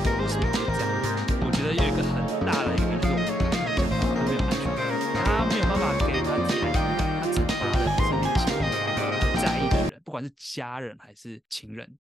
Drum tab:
HH |x-x-x-x-x-x-x-o-|x-x-x-x-x-x-x-o-|x-x-x-o-x-x-x-o-|x-x-x-x-x-x-x-o-|
SD |----o----o--o---|----o-------o---|----o----o--o---|----o-------o---|
BD |o--o------o---o-|------o-o--o--o-|o--o------o--o--|o-----o-o--o--o-|

HH |x-x-x-x-x-x-x-o-|
SD |----o------oo---|
BD |o--o------o---o-|